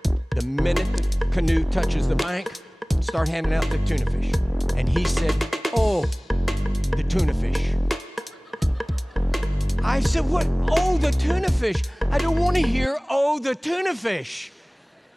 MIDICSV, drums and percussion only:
0, 0, Header, 1, 2, 480
1, 0, Start_track
1, 0, Key_signature, -4, "minor"
1, 0, Tempo, 357143
1, 65, Time_signature, 4, 2, 24, 8
1, 17277, End_track
2, 0, Start_track
2, 0, Title_t, "Drums"
2, 61, Note_on_c, 9, 42, 77
2, 64, Note_on_c, 9, 36, 120
2, 196, Note_off_c, 9, 42, 0
2, 199, Note_off_c, 9, 36, 0
2, 424, Note_on_c, 9, 36, 61
2, 424, Note_on_c, 9, 37, 51
2, 543, Note_on_c, 9, 42, 65
2, 559, Note_off_c, 9, 36, 0
2, 559, Note_off_c, 9, 37, 0
2, 678, Note_off_c, 9, 42, 0
2, 785, Note_on_c, 9, 37, 76
2, 919, Note_off_c, 9, 37, 0
2, 1027, Note_on_c, 9, 38, 117
2, 1027, Note_on_c, 9, 42, 77
2, 1144, Note_off_c, 9, 42, 0
2, 1144, Note_on_c, 9, 42, 36
2, 1162, Note_off_c, 9, 38, 0
2, 1265, Note_on_c, 9, 37, 51
2, 1279, Note_off_c, 9, 42, 0
2, 1387, Note_on_c, 9, 42, 34
2, 1399, Note_off_c, 9, 37, 0
2, 1507, Note_off_c, 9, 42, 0
2, 1507, Note_on_c, 9, 42, 63
2, 1631, Note_on_c, 9, 37, 78
2, 1641, Note_off_c, 9, 42, 0
2, 1766, Note_off_c, 9, 37, 0
2, 1985, Note_on_c, 9, 36, 114
2, 1988, Note_on_c, 9, 42, 79
2, 2105, Note_on_c, 9, 37, 56
2, 2119, Note_off_c, 9, 36, 0
2, 2123, Note_off_c, 9, 42, 0
2, 2239, Note_off_c, 9, 37, 0
2, 2462, Note_on_c, 9, 37, 80
2, 2462, Note_on_c, 9, 42, 64
2, 2596, Note_off_c, 9, 37, 0
2, 2596, Note_off_c, 9, 42, 0
2, 2947, Note_on_c, 9, 37, 54
2, 2947, Note_on_c, 9, 38, 119
2, 2947, Note_on_c, 9, 42, 77
2, 3064, Note_off_c, 9, 42, 0
2, 3064, Note_on_c, 9, 42, 35
2, 3081, Note_off_c, 9, 37, 0
2, 3081, Note_off_c, 9, 38, 0
2, 3199, Note_off_c, 9, 42, 0
2, 3308, Note_on_c, 9, 37, 77
2, 3308, Note_on_c, 9, 42, 35
2, 3427, Note_off_c, 9, 42, 0
2, 3427, Note_on_c, 9, 42, 63
2, 3442, Note_off_c, 9, 37, 0
2, 3561, Note_off_c, 9, 42, 0
2, 3788, Note_on_c, 9, 37, 54
2, 3904, Note_on_c, 9, 36, 115
2, 3905, Note_on_c, 9, 42, 79
2, 3923, Note_off_c, 9, 37, 0
2, 4038, Note_off_c, 9, 36, 0
2, 4040, Note_off_c, 9, 42, 0
2, 4146, Note_on_c, 9, 37, 84
2, 4265, Note_on_c, 9, 36, 58
2, 4280, Note_off_c, 9, 37, 0
2, 4383, Note_on_c, 9, 42, 64
2, 4399, Note_off_c, 9, 36, 0
2, 4517, Note_off_c, 9, 42, 0
2, 4627, Note_on_c, 9, 37, 54
2, 4762, Note_off_c, 9, 37, 0
2, 4866, Note_on_c, 9, 38, 115
2, 4866, Note_on_c, 9, 42, 78
2, 4989, Note_off_c, 9, 42, 0
2, 4989, Note_on_c, 9, 37, 80
2, 4989, Note_on_c, 9, 42, 36
2, 5001, Note_off_c, 9, 38, 0
2, 5123, Note_off_c, 9, 37, 0
2, 5123, Note_off_c, 9, 42, 0
2, 5227, Note_on_c, 9, 42, 37
2, 5348, Note_off_c, 9, 42, 0
2, 5348, Note_on_c, 9, 42, 66
2, 5469, Note_on_c, 9, 37, 54
2, 5482, Note_off_c, 9, 42, 0
2, 5603, Note_off_c, 9, 37, 0
2, 5826, Note_on_c, 9, 36, 120
2, 5829, Note_on_c, 9, 37, 83
2, 5829, Note_on_c, 9, 42, 80
2, 5960, Note_off_c, 9, 36, 0
2, 5963, Note_off_c, 9, 37, 0
2, 5963, Note_off_c, 9, 42, 0
2, 6190, Note_on_c, 9, 42, 38
2, 6307, Note_off_c, 9, 42, 0
2, 6307, Note_on_c, 9, 37, 56
2, 6307, Note_on_c, 9, 42, 68
2, 6441, Note_off_c, 9, 37, 0
2, 6441, Note_off_c, 9, 42, 0
2, 6545, Note_on_c, 9, 36, 61
2, 6667, Note_on_c, 9, 37, 88
2, 6680, Note_off_c, 9, 36, 0
2, 6786, Note_on_c, 9, 38, 69
2, 6801, Note_off_c, 9, 37, 0
2, 6846, Note_on_c, 9, 42, 81
2, 6908, Note_off_c, 9, 42, 0
2, 6908, Note_on_c, 9, 42, 37
2, 6921, Note_off_c, 9, 38, 0
2, 6947, Note_on_c, 9, 38, 73
2, 7042, Note_off_c, 9, 42, 0
2, 7081, Note_off_c, 9, 38, 0
2, 7110, Note_on_c, 9, 38, 82
2, 7151, Note_on_c, 9, 42, 37
2, 7245, Note_off_c, 9, 38, 0
2, 7271, Note_off_c, 9, 42, 0
2, 7271, Note_on_c, 9, 38, 87
2, 7271, Note_on_c, 9, 42, 69
2, 7405, Note_off_c, 9, 38, 0
2, 7405, Note_off_c, 9, 42, 0
2, 7429, Note_on_c, 9, 38, 100
2, 7563, Note_off_c, 9, 38, 0
2, 7591, Note_on_c, 9, 38, 104
2, 7725, Note_off_c, 9, 38, 0
2, 7744, Note_on_c, 9, 36, 123
2, 7749, Note_on_c, 9, 42, 84
2, 7749, Note_on_c, 9, 49, 75
2, 7879, Note_off_c, 9, 36, 0
2, 7884, Note_off_c, 9, 42, 0
2, 7884, Note_off_c, 9, 49, 0
2, 8104, Note_on_c, 9, 36, 62
2, 8110, Note_on_c, 9, 37, 55
2, 8231, Note_on_c, 9, 42, 70
2, 8238, Note_off_c, 9, 36, 0
2, 8244, Note_off_c, 9, 37, 0
2, 8365, Note_off_c, 9, 42, 0
2, 8468, Note_on_c, 9, 37, 81
2, 8603, Note_off_c, 9, 37, 0
2, 8708, Note_on_c, 9, 38, 126
2, 8708, Note_on_c, 9, 42, 85
2, 8828, Note_off_c, 9, 42, 0
2, 8828, Note_on_c, 9, 42, 39
2, 8842, Note_off_c, 9, 38, 0
2, 8947, Note_on_c, 9, 37, 55
2, 8963, Note_off_c, 9, 42, 0
2, 9070, Note_on_c, 9, 42, 38
2, 9081, Note_off_c, 9, 37, 0
2, 9191, Note_off_c, 9, 42, 0
2, 9191, Note_on_c, 9, 42, 69
2, 9310, Note_on_c, 9, 37, 87
2, 9325, Note_off_c, 9, 42, 0
2, 9444, Note_off_c, 9, 37, 0
2, 9664, Note_on_c, 9, 36, 123
2, 9667, Note_on_c, 9, 42, 85
2, 9788, Note_on_c, 9, 37, 57
2, 9798, Note_off_c, 9, 36, 0
2, 9802, Note_off_c, 9, 42, 0
2, 9923, Note_off_c, 9, 37, 0
2, 10149, Note_on_c, 9, 37, 81
2, 10149, Note_on_c, 9, 42, 70
2, 10283, Note_off_c, 9, 37, 0
2, 10283, Note_off_c, 9, 42, 0
2, 10628, Note_on_c, 9, 37, 55
2, 10628, Note_on_c, 9, 38, 126
2, 10628, Note_on_c, 9, 42, 83
2, 10750, Note_off_c, 9, 42, 0
2, 10750, Note_on_c, 9, 42, 39
2, 10762, Note_off_c, 9, 37, 0
2, 10762, Note_off_c, 9, 38, 0
2, 10885, Note_off_c, 9, 42, 0
2, 10988, Note_on_c, 9, 37, 83
2, 10988, Note_on_c, 9, 42, 38
2, 11110, Note_off_c, 9, 42, 0
2, 11110, Note_on_c, 9, 42, 71
2, 11123, Note_off_c, 9, 37, 0
2, 11245, Note_off_c, 9, 42, 0
2, 11469, Note_on_c, 9, 37, 56
2, 11584, Note_on_c, 9, 36, 127
2, 11589, Note_on_c, 9, 42, 79
2, 11604, Note_off_c, 9, 37, 0
2, 11718, Note_off_c, 9, 36, 0
2, 11723, Note_off_c, 9, 42, 0
2, 11830, Note_on_c, 9, 37, 78
2, 11944, Note_on_c, 9, 36, 65
2, 11965, Note_off_c, 9, 37, 0
2, 12073, Note_on_c, 9, 42, 69
2, 12078, Note_off_c, 9, 36, 0
2, 12207, Note_off_c, 9, 42, 0
2, 12314, Note_on_c, 9, 37, 50
2, 12448, Note_off_c, 9, 37, 0
2, 12551, Note_on_c, 9, 38, 126
2, 12551, Note_on_c, 9, 42, 82
2, 12672, Note_off_c, 9, 42, 0
2, 12672, Note_on_c, 9, 37, 78
2, 12672, Note_on_c, 9, 42, 36
2, 12686, Note_off_c, 9, 38, 0
2, 12806, Note_off_c, 9, 37, 0
2, 12806, Note_off_c, 9, 42, 0
2, 12911, Note_on_c, 9, 42, 38
2, 13030, Note_off_c, 9, 42, 0
2, 13030, Note_on_c, 9, 42, 69
2, 13150, Note_on_c, 9, 37, 52
2, 13164, Note_off_c, 9, 42, 0
2, 13285, Note_off_c, 9, 37, 0
2, 13504, Note_on_c, 9, 36, 126
2, 13511, Note_on_c, 9, 37, 75
2, 13511, Note_on_c, 9, 42, 80
2, 13639, Note_off_c, 9, 36, 0
2, 13646, Note_off_c, 9, 37, 0
2, 13646, Note_off_c, 9, 42, 0
2, 13992, Note_on_c, 9, 37, 50
2, 13992, Note_on_c, 9, 42, 67
2, 14126, Note_off_c, 9, 37, 0
2, 14126, Note_off_c, 9, 42, 0
2, 14352, Note_on_c, 9, 37, 79
2, 14469, Note_on_c, 9, 38, 127
2, 14469, Note_on_c, 9, 42, 80
2, 14486, Note_off_c, 9, 37, 0
2, 14592, Note_off_c, 9, 42, 0
2, 14592, Note_on_c, 9, 42, 36
2, 14603, Note_off_c, 9, 38, 0
2, 14726, Note_off_c, 9, 42, 0
2, 14832, Note_on_c, 9, 37, 51
2, 14832, Note_on_c, 9, 42, 36
2, 14951, Note_off_c, 9, 42, 0
2, 14951, Note_on_c, 9, 42, 65
2, 14967, Note_off_c, 9, 37, 0
2, 15086, Note_off_c, 9, 42, 0
2, 15190, Note_on_c, 9, 37, 75
2, 15325, Note_off_c, 9, 37, 0
2, 15425, Note_on_c, 9, 36, 117
2, 15428, Note_on_c, 9, 42, 78
2, 15559, Note_off_c, 9, 36, 0
2, 15563, Note_off_c, 9, 42, 0
2, 15785, Note_on_c, 9, 36, 62
2, 15792, Note_on_c, 9, 37, 52
2, 15910, Note_on_c, 9, 42, 63
2, 15919, Note_off_c, 9, 36, 0
2, 15926, Note_off_c, 9, 37, 0
2, 16044, Note_off_c, 9, 42, 0
2, 16147, Note_on_c, 9, 37, 77
2, 16281, Note_off_c, 9, 37, 0
2, 16388, Note_on_c, 9, 38, 121
2, 16388, Note_on_c, 9, 42, 80
2, 16509, Note_off_c, 9, 42, 0
2, 16509, Note_on_c, 9, 42, 36
2, 16523, Note_off_c, 9, 38, 0
2, 16626, Note_on_c, 9, 37, 51
2, 16643, Note_off_c, 9, 42, 0
2, 16749, Note_on_c, 9, 42, 36
2, 16760, Note_off_c, 9, 37, 0
2, 16869, Note_off_c, 9, 42, 0
2, 16869, Note_on_c, 9, 42, 62
2, 16984, Note_on_c, 9, 37, 76
2, 17003, Note_off_c, 9, 42, 0
2, 17118, Note_off_c, 9, 37, 0
2, 17277, End_track
0, 0, End_of_file